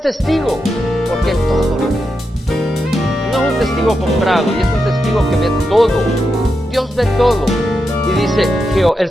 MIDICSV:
0, 0, Header, 1, 7, 480
1, 0, Start_track
1, 0, Key_signature, -2, "minor"
1, 0, Tempo, 283822
1, 343, Time_signature, 4, 2, 24, 8
1, 15033, End_track
2, 0, Start_track
2, 0, Title_t, "Saxophone section"
2, 0, Program_c, 0, 65
2, 395, Note_on_c, 0, 67, 73
2, 396, Note_on_c, 0, 53, 63
2, 398, Note_on_c, 0, 58, 64
2, 403, Note_on_c, 0, 62, 68
2, 1081, Note_off_c, 0, 67, 0
2, 1082, Note_off_c, 0, 53, 0
2, 1083, Note_off_c, 0, 58, 0
2, 1086, Note_off_c, 0, 62, 0
2, 1122, Note_on_c, 0, 62, 73
2, 1126, Note_on_c, 0, 70, 82
2, 1135, Note_on_c, 0, 69, 69
2, 1136, Note_on_c, 0, 53, 72
2, 1791, Note_off_c, 0, 69, 0
2, 1792, Note_off_c, 0, 62, 0
2, 1794, Note_off_c, 0, 70, 0
2, 1799, Note_off_c, 0, 53, 0
2, 1810, Note_on_c, 0, 74, 86
2, 1811, Note_on_c, 0, 69, 76
2, 1814, Note_on_c, 0, 58, 76
2, 1819, Note_on_c, 0, 65, 79
2, 2058, Note_off_c, 0, 65, 0
2, 2074, Note_on_c, 0, 57, 68
2, 2076, Note_on_c, 0, 62, 68
2, 2078, Note_on_c, 0, 65, 69
2, 2081, Note_off_c, 0, 69, 0
2, 2081, Note_off_c, 0, 74, 0
2, 2083, Note_off_c, 0, 58, 0
2, 2084, Note_on_c, 0, 72, 78
2, 2254, Note_off_c, 0, 57, 0
2, 2256, Note_off_c, 0, 62, 0
2, 2257, Note_off_c, 0, 65, 0
2, 2260, Note_off_c, 0, 72, 0
2, 2282, Note_on_c, 0, 67, 71
2, 2284, Note_on_c, 0, 56, 72
2, 2284, Note_on_c, 0, 63, 78
2, 2292, Note_on_c, 0, 70, 87
2, 2754, Note_off_c, 0, 67, 0
2, 2755, Note_off_c, 0, 56, 0
2, 2755, Note_off_c, 0, 63, 0
2, 2759, Note_off_c, 0, 70, 0
2, 3040, Note_on_c, 0, 55, 60
2, 3041, Note_on_c, 0, 68, 70
2, 3045, Note_on_c, 0, 60, 60
2, 3050, Note_on_c, 0, 51, 59
2, 3126, Note_off_c, 0, 55, 0
2, 3127, Note_off_c, 0, 68, 0
2, 3130, Note_off_c, 0, 60, 0
2, 3134, Note_off_c, 0, 51, 0
2, 3251, Note_on_c, 0, 60, 60
2, 3255, Note_on_c, 0, 62, 62
2, 3257, Note_on_c, 0, 67, 69
2, 3259, Note_on_c, 0, 53, 61
2, 3686, Note_off_c, 0, 60, 0
2, 3688, Note_off_c, 0, 62, 0
2, 3689, Note_off_c, 0, 67, 0
2, 3690, Note_off_c, 0, 53, 0
2, 4203, Note_on_c, 0, 70, 84
2, 4204, Note_on_c, 0, 60, 76
2, 4205, Note_on_c, 0, 55, 73
2, 4205, Note_on_c, 0, 63, 72
2, 4775, Note_off_c, 0, 70, 0
2, 4776, Note_off_c, 0, 55, 0
2, 4776, Note_off_c, 0, 60, 0
2, 4776, Note_off_c, 0, 63, 0
2, 4829, Note_on_c, 0, 72, 67
2, 4960, Note_off_c, 0, 72, 0
2, 4971, Note_on_c, 0, 67, 80
2, 4971, Note_on_c, 0, 70, 79
2, 4973, Note_on_c, 0, 60, 77
2, 4981, Note_on_c, 0, 74, 92
2, 5607, Note_off_c, 0, 67, 0
2, 5608, Note_off_c, 0, 70, 0
2, 5624, Note_on_c, 0, 62, 84
2, 5626, Note_on_c, 0, 77, 97
2, 5628, Note_on_c, 0, 67, 80
2, 5628, Note_on_c, 0, 70, 77
2, 5638, Note_off_c, 0, 60, 0
2, 5642, Note_off_c, 0, 74, 0
2, 5886, Note_off_c, 0, 70, 0
2, 5893, Note_off_c, 0, 67, 0
2, 5903, Note_on_c, 0, 75, 85
2, 5906, Note_on_c, 0, 60, 72
2, 5906, Note_on_c, 0, 70, 75
2, 5909, Note_off_c, 0, 62, 0
2, 5910, Note_off_c, 0, 77, 0
2, 5913, Note_on_c, 0, 67, 74
2, 6084, Note_off_c, 0, 60, 0
2, 6103, Note_on_c, 0, 74, 91
2, 6104, Note_off_c, 0, 75, 0
2, 6104, Note_on_c, 0, 60, 78
2, 6104, Note_on_c, 0, 68, 76
2, 6105, Note_off_c, 0, 70, 0
2, 6108, Note_off_c, 0, 67, 0
2, 6109, Note_on_c, 0, 65, 80
2, 6551, Note_off_c, 0, 74, 0
2, 6552, Note_off_c, 0, 60, 0
2, 6552, Note_off_c, 0, 68, 0
2, 6554, Note_off_c, 0, 65, 0
2, 6852, Note_on_c, 0, 72, 78
2, 6856, Note_on_c, 0, 62, 65
2, 6861, Note_on_c, 0, 56, 65
2, 6866, Note_on_c, 0, 65, 65
2, 7044, Note_off_c, 0, 72, 0
2, 7045, Note_off_c, 0, 62, 0
2, 7048, Note_off_c, 0, 56, 0
2, 7051, Note_off_c, 0, 65, 0
2, 7060, Note_on_c, 0, 53, 72
2, 7064, Note_on_c, 0, 70, 81
2, 7072, Note_on_c, 0, 59, 72
2, 7073, Note_on_c, 0, 63, 69
2, 7528, Note_off_c, 0, 70, 0
2, 7536, Note_off_c, 0, 63, 0
2, 7543, Note_off_c, 0, 53, 0
2, 7549, Note_off_c, 0, 59, 0
2, 7549, Note_on_c, 0, 70, 71
2, 7557, Note_on_c, 0, 63, 71
2, 7559, Note_on_c, 0, 77, 85
2, 7566, Note_on_c, 0, 71, 78
2, 8012, Note_on_c, 0, 75, 91
2, 8016, Note_on_c, 0, 58, 77
2, 8022, Note_on_c, 0, 62, 77
2, 8024, Note_on_c, 0, 67, 72
2, 8028, Note_off_c, 0, 70, 0
2, 8032, Note_off_c, 0, 63, 0
2, 8033, Note_off_c, 0, 77, 0
2, 8036, Note_off_c, 0, 71, 0
2, 8477, Note_off_c, 0, 67, 0
2, 8480, Note_off_c, 0, 62, 0
2, 8481, Note_off_c, 0, 58, 0
2, 8487, Note_off_c, 0, 75, 0
2, 8497, Note_on_c, 0, 67, 65
2, 8500, Note_on_c, 0, 62, 69
2, 8501, Note_on_c, 0, 58, 70
2, 8508, Note_on_c, 0, 75, 78
2, 8944, Note_off_c, 0, 67, 0
2, 8949, Note_off_c, 0, 62, 0
2, 8950, Note_off_c, 0, 58, 0
2, 8954, Note_off_c, 0, 75, 0
2, 8964, Note_on_c, 0, 67, 71
2, 8967, Note_on_c, 0, 63, 70
2, 8973, Note_on_c, 0, 58, 72
2, 8980, Note_on_c, 0, 74, 87
2, 9435, Note_off_c, 0, 63, 0
2, 9448, Note_on_c, 0, 62, 66
2, 9450, Note_on_c, 0, 70, 78
2, 9452, Note_on_c, 0, 55, 64
2, 9455, Note_off_c, 0, 67, 0
2, 9455, Note_on_c, 0, 63, 66
2, 9460, Note_off_c, 0, 58, 0
2, 9463, Note_off_c, 0, 74, 0
2, 9937, Note_off_c, 0, 62, 0
2, 9938, Note_off_c, 0, 70, 0
2, 9939, Note_off_c, 0, 55, 0
2, 9940, Note_on_c, 0, 57, 69
2, 9941, Note_off_c, 0, 63, 0
2, 9943, Note_on_c, 0, 67, 69
2, 9944, Note_on_c, 0, 72, 84
2, 9947, Note_on_c, 0, 64, 73
2, 10389, Note_off_c, 0, 57, 0
2, 10391, Note_off_c, 0, 67, 0
2, 10391, Note_off_c, 0, 72, 0
2, 10393, Note_off_c, 0, 64, 0
2, 10436, Note_on_c, 0, 55, 59
2, 10438, Note_on_c, 0, 60, 59
2, 10439, Note_on_c, 0, 64, 59
2, 10440, Note_on_c, 0, 69, 66
2, 10911, Note_off_c, 0, 55, 0
2, 10912, Note_off_c, 0, 64, 0
2, 11391, Note_off_c, 0, 60, 0
2, 11392, Note_off_c, 0, 69, 0
2, 11894, Note_on_c, 0, 53, 68
2, 11896, Note_on_c, 0, 62, 74
2, 11898, Note_on_c, 0, 58, 73
2, 11904, Note_on_c, 0, 67, 83
2, 12590, Note_off_c, 0, 53, 0
2, 12591, Note_off_c, 0, 58, 0
2, 12591, Note_off_c, 0, 62, 0
2, 12595, Note_off_c, 0, 67, 0
2, 12645, Note_on_c, 0, 70, 86
2, 12650, Note_on_c, 0, 53, 72
2, 12654, Note_on_c, 0, 62, 75
2, 12655, Note_on_c, 0, 69, 76
2, 13265, Note_off_c, 0, 70, 0
2, 13268, Note_off_c, 0, 53, 0
2, 13270, Note_off_c, 0, 62, 0
2, 13271, Note_off_c, 0, 69, 0
2, 13325, Note_on_c, 0, 74, 98
2, 13332, Note_on_c, 0, 58, 81
2, 13334, Note_on_c, 0, 65, 82
2, 13336, Note_on_c, 0, 69, 77
2, 13793, Note_off_c, 0, 74, 0
2, 13797, Note_off_c, 0, 58, 0
2, 13798, Note_off_c, 0, 65, 0
2, 13799, Note_off_c, 0, 69, 0
2, 13805, Note_on_c, 0, 66, 80
2, 13808, Note_on_c, 0, 62, 77
2, 13811, Note_on_c, 0, 73, 87
2, 13814, Note_on_c, 0, 56, 80
2, 15033, Note_off_c, 0, 56, 0
2, 15033, Note_off_c, 0, 62, 0
2, 15033, Note_off_c, 0, 66, 0
2, 15033, Note_off_c, 0, 73, 0
2, 15033, End_track
3, 0, Start_track
3, 0, Title_t, "Grand piano"
3, 0, Program_c, 1, 0
3, 2549, Note_on_c, 1, 60, 56
3, 2555, Note_on_c, 1, 56, 61
3, 2559, Note_on_c, 1, 63, 54
3, 2568, Note_on_c, 1, 67, 65
3, 2996, Note_off_c, 1, 56, 0
3, 3001, Note_off_c, 1, 60, 0
3, 3006, Note_off_c, 1, 63, 0
3, 3006, Note_off_c, 1, 67, 0
3, 3021, Note_on_c, 1, 56, 54
3, 3028, Note_on_c, 1, 60, 49
3, 3031, Note_on_c, 1, 62, 48
3, 3031, Note_on_c, 1, 67, 60
3, 3202, Note_off_c, 1, 56, 0
3, 3205, Note_off_c, 1, 60, 0
3, 3207, Note_off_c, 1, 62, 0
3, 3207, Note_off_c, 1, 67, 0
3, 5611, Note_on_c, 1, 58, 51
3, 5617, Note_on_c, 1, 60, 47
3, 5619, Note_on_c, 1, 65, 49
3, 5626, Note_on_c, 1, 67, 54
3, 6099, Note_off_c, 1, 58, 0
3, 6102, Note_off_c, 1, 60, 0
3, 6103, Note_off_c, 1, 65, 0
3, 6106, Note_off_c, 1, 67, 0
3, 6371, Note_on_c, 1, 56, 54
3, 6371, Note_on_c, 1, 60, 54
3, 6377, Note_on_c, 1, 65, 64
3, 6382, Note_on_c, 1, 64, 54
3, 6557, Note_off_c, 1, 56, 0
3, 6558, Note_off_c, 1, 60, 0
3, 6560, Note_off_c, 1, 65, 0
3, 6563, Note_off_c, 1, 64, 0
3, 6849, Note_on_c, 1, 58, 65
3, 6860, Note_on_c, 1, 59, 58
3, 6863, Note_on_c, 1, 63, 54
3, 6869, Note_on_c, 1, 67, 67
3, 7497, Note_off_c, 1, 58, 0
3, 7503, Note_off_c, 1, 59, 0
3, 7504, Note_off_c, 1, 63, 0
3, 7507, Note_off_c, 1, 67, 0
3, 8788, Note_on_c, 1, 58, 55
3, 8796, Note_on_c, 1, 62, 52
3, 8807, Note_on_c, 1, 63, 49
3, 8807, Note_on_c, 1, 65, 63
3, 9426, Note_off_c, 1, 58, 0
3, 9430, Note_off_c, 1, 62, 0
3, 9436, Note_off_c, 1, 63, 0
3, 9436, Note_off_c, 1, 65, 0
3, 10231, Note_on_c, 1, 59, 60
3, 10239, Note_on_c, 1, 60, 54
3, 10242, Note_on_c, 1, 64, 58
3, 10242, Note_on_c, 1, 67, 68
3, 10681, Note_off_c, 1, 59, 0
3, 10686, Note_off_c, 1, 60, 0
3, 10687, Note_off_c, 1, 64, 0
3, 10687, Note_off_c, 1, 67, 0
3, 10710, Note_on_c, 1, 58, 56
3, 10716, Note_on_c, 1, 60, 46
3, 10723, Note_on_c, 1, 66, 49
3, 10726, Note_on_c, 1, 70, 58
3, 10887, Note_off_c, 1, 58, 0
3, 10889, Note_off_c, 1, 60, 0
3, 10893, Note_off_c, 1, 66, 0
3, 10895, Note_off_c, 1, 70, 0
3, 13789, Note_on_c, 1, 61, 47
3, 13797, Note_on_c, 1, 62, 44
3, 13801, Note_on_c, 1, 68, 54
3, 13804, Note_on_c, 1, 66, 44
3, 14040, Note_off_c, 1, 61, 0
3, 14044, Note_off_c, 1, 62, 0
3, 14046, Note_off_c, 1, 68, 0
3, 14048, Note_off_c, 1, 66, 0
3, 15033, End_track
4, 0, Start_track
4, 0, Title_t, "Trombone section"
4, 0, Program_c, 2, 61
4, 13780, Note_on_c, 2, 54, 77
4, 13780, Note_on_c, 2, 62, 76
4, 13788, Note_on_c, 2, 56, 76
4, 15033, Note_off_c, 2, 54, 0
4, 15033, Note_off_c, 2, 56, 0
4, 15033, Note_off_c, 2, 62, 0
4, 15033, End_track
5, 0, Start_track
5, 0, Title_t, "Upright bass"
5, 0, Program_c, 3, 32
5, 336, Note_on_c, 3, 31, 70
5, 1050, Note_off_c, 3, 31, 0
5, 1293, Note_on_c, 3, 34, 70
5, 2211, Note_off_c, 3, 34, 0
5, 2248, Note_on_c, 3, 29, 72
5, 2966, Note_off_c, 3, 29, 0
5, 3214, Note_on_c, 3, 34, 75
5, 3930, Note_off_c, 3, 34, 0
5, 3964, Note_on_c, 3, 46, 60
5, 4159, Note_off_c, 3, 46, 0
5, 4173, Note_on_c, 3, 39, 78
5, 5092, Note_off_c, 3, 39, 0
5, 5137, Note_on_c, 3, 34, 78
5, 6053, Note_off_c, 3, 34, 0
5, 6090, Note_on_c, 3, 38, 75
5, 7010, Note_off_c, 3, 38, 0
5, 7033, Note_on_c, 3, 31, 75
5, 7644, Note_off_c, 3, 31, 0
5, 7694, Note_on_c, 3, 35, 53
5, 7837, Note_off_c, 3, 35, 0
5, 7847, Note_on_c, 3, 34, 57
5, 8005, Note_off_c, 3, 34, 0
5, 8023, Note_on_c, 3, 36, 74
5, 8936, Note_off_c, 3, 36, 0
5, 8981, Note_on_c, 3, 31, 76
5, 9430, Note_off_c, 3, 31, 0
5, 9453, Note_on_c, 3, 40, 67
5, 9905, Note_off_c, 3, 40, 0
5, 9946, Note_on_c, 3, 33, 77
5, 10858, Note_off_c, 3, 33, 0
5, 10900, Note_on_c, 3, 38, 77
5, 11814, Note_off_c, 3, 38, 0
5, 11861, Note_on_c, 3, 31, 79
5, 12774, Note_off_c, 3, 31, 0
5, 12820, Note_on_c, 3, 38, 79
5, 13732, Note_off_c, 3, 38, 0
5, 13777, Note_on_c, 3, 34, 80
5, 14488, Note_off_c, 3, 34, 0
5, 14531, Note_on_c, 3, 33, 57
5, 14720, Note_off_c, 3, 33, 0
5, 14729, Note_on_c, 3, 30, 76
5, 15033, Note_off_c, 3, 30, 0
5, 15033, End_track
6, 0, Start_track
6, 0, Title_t, "Muted upright bass strokes"
6, 1106, Note_on_c, 9, 29, 33
6, 1275, Note_off_c, 9, 29, 0
6, 15033, End_track
7, 0, Start_track
7, 0, Title_t, "Drums"
7, 336, Note_on_c, 9, 36, 30
7, 341, Note_on_c, 9, 46, 39
7, 505, Note_off_c, 9, 36, 0
7, 510, Note_off_c, 9, 46, 0
7, 818, Note_on_c, 9, 42, 47
7, 987, Note_off_c, 9, 42, 0
7, 1100, Note_on_c, 9, 38, 72
7, 1104, Note_on_c, 9, 51, 60
7, 1269, Note_off_c, 9, 38, 0
7, 1273, Note_off_c, 9, 51, 0
7, 1785, Note_on_c, 9, 42, 47
7, 1954, Note_off_c, 9, 42, 0
7, 2061, Note_on_c, 9, 36, 45
7, 2068, Note_on_c, 9, 46, 36
7, 2230, Note_off_c, 9, 36, 0
7, 2237, Note_off_c, 9, 46, 0
7, 2254, Note_on_c, 9, 36, 29
7, 2262, Note_on_c, 9, 46, 39
7, 2423, Note_off_c, 9, 36, 0
7, 2432, Note_off_c, 9, 46, 0
7, 2744, Note_on_c, 9, 42, 49
7, 2913, Note_off_c, 9, 42, 0
7, 3021, Note_on_c, 9, 46, 34
7, 3190, Note_off_c, 9, 46, 0
7, 3218, Note_on_c, 9, 36, 30
7, 3223, Note_on_c, 9, 46, 41
7, 3387, Note_off_c, 9, 36, 0
7, 3393, Note_off_c, 9, 46, 0
7, 3705, Note_on_c, 9, 42, 48
7, 3874, Note_off_c, 9, 42, 0
7, 3992, Note_on_c, 9, 46, 36
7, 4162, Note_off_c, 9, 46, 0
7, 4178, Note_on_c, 9, 36, 30
7, 4183, Note_on_c, 9, 46, 39
7, 4347, Note_off_c, 9, 36, 0
7, 4352, Note_off_c, 9, 46, 0
7, 4666, Note_on_c, 9, 42, 49
7, 4835, Note_off_c, 9, 42, 0
7, 4949, Note_on_c, 9, 38, 72
7, 4953, Note_on_c, 9, 51, 61
7, 5118, Note_off_c, 9, 38, 0
7, 5122, Note_off_c, 9, 51, 0
7, 5622, Note_on_c, 9, 42, 48
7, 5791, Note_off_c, 9, 42, 0
7, 5908, Note_on_c, 9, 46, 36
7, 6077, Note_off_c, 9, 46, 0
7, 6096, Note_on_c, 9, 36, 31
7, 6105, Note_on_c, 9, 46, 41
7, 6265, Note_off_c, 9, 36, 0
7, 6274, Note_off_c, 9, 46, 0
7, 6586, Note_on_c, 9, 42, 48
7, 6747, Note_on_c, 9, 38, 24
7, 6755, Note_off_c, 9, 42, 0
7, 6876, Note_on_c, 9, 46, 35
7, 6901, Note_off_c, 9, 38, 0
7, 6901, Note_on_c, 9, 38, 38
7, 7045, Note_off_c, 9, 46, 0
7, 7070, Note_off_c, 9, 38, 0
7, 7071, Note_on_c, 9, 38, 40
7, 7240, Note_off_c, 9, 38, 0
7, 7353, Note_on_c, 9, 38, 54
7, 7522, Note_off_c, 9, 38, 0
7, 7544, Note_on_c, 9, 38, 48
7, 7713, Note_off_c, 9, 38, 0
7, 7832, Note_on_c, 9, 36, 66
7, 7836, Note_on_c, 9, 49, 65
7, 8001, Note_off_c, 9, 36, 0
7, 8005, Note_off_c, 9, 49, 0
7, 8029, Note_on_c, 9, 36, 30
7, 8198, Note_off_c, 9, 36, 0
7, 8515, Note_on_c, 9, 38, 35
7, 8518, Note_on_c, 9, 42, 48
7, 8684, Note_off_c, 9, 38, 0
7, 8687, Note_off_c, 9, 42, 0
7, 8795, Note_on_c, 9, 36, 48
7, 8802, Note_on_c, 9, 46, 35
7, 8964, Note_off_c, 9, 36, 0
7, 8971, Note_off_c, 9, 46, 0
7, 8990, Note_on_c, 9, 36, 30
7, 9002, Note_on_c, 9, 46, 43
7, 9159, Note_off_c, 9, 36, 0
7, 9171, Note_off_c, 9, 46, 0
7, 9471, Note_on_c, 9, 42, 50
7, 9640, Note_off_c, 9, 42, 0
7, 9755, Note_on_c, 9, 46, 36
7, 9924, Note_off_c, 9, 46, 0
7, 9947, Note_on_c, 9, 36, 31
7, 9949, Note_on_c, 9, 46, 40
7, 10114, Note_on_c, 9, 38, 25
7, 10116, Note_off_c, 9, 36, 0
7, 10118, Note_off_c, 9, 46, 0
7, 10267, Note_off_c, 9, 38, 0
7, 10267, Note_on_c, 9, 38, 40
7, 10430, Note_on_c, 9, 42, 46
7, 10436, Note_off_c, 9, 38, 0
7, 10599, Note_off_c, 9, 42, 0
7, 10713, Note_on_c, 9, 46, 37
7, 10882, Note_off_c, 9, 46, 0
7, 10905, Note_on_c, 9, 36, 29
7, 10906, Note_on_c, 9, 46, 40
7, 11074, Note_off_c, 9, 36, 0
7, 11076, Note_off_c, 9, 46, 0
7, 11391, Note_on_c, 9, 42, 50
7, 11560, Note_off_c, 9, 42, 0
7, 11684, Note_on_c, 9, 46, 36
7, 11853, Note_off_c, 9, 46, 0
7, 11869, Note_on_c, 9, 36, 29
7, 11878, Note_on_c, 9, 46, 40
7, 12038, Note_off_c, 9, 36, 0
7, 12047, Note_off_c, 9, 46, 0
7, 12355, Note_on_c, 9, 42, 51
7, 12524, Note_off_c, 9, 42, 0
7, 12634, Note_on_c, 9, 38, 78
7, 12638, Note_on_c, 9, 51, 64
7, 12804, Note_off_c, 9, 38, 0
7, 12807, Note_off_c, 9, 51, 0
7, 13306, Note_on_c, 9, 42, 50
7, 13475, Note_off_c, 9, 42, 0
7, 13587, Note_on_c, 9, 46, 38
7, 13756, Note_off_c, 9, 46, 0
7, 13783, Note_on_c, 9, 36, 31
7, 13789, Note_on_c, 9, 46, 40
7, 13952, Note_off_c, 9, 36, 0
7, 13958, Note_off_c, 9, 46, 0
7, 14267, Note_on_c, 9, 42, 49
7, 14437, Note_off_c, 9, 42, 0
7, 14548, Note_on_c, 9, 46, 36
7, 14718, Note_off_c, 9, 46, 0
7, 14735, Note_on_c, 9, 36, 30
7, 14739, Note_on_c, 9, 46, 40
7, 14904, Note_off_c, 9, 36, 0
7, 14908, Note_off_c, 9, 46, 0
7, 15033, End_track
0, 0, End_of_file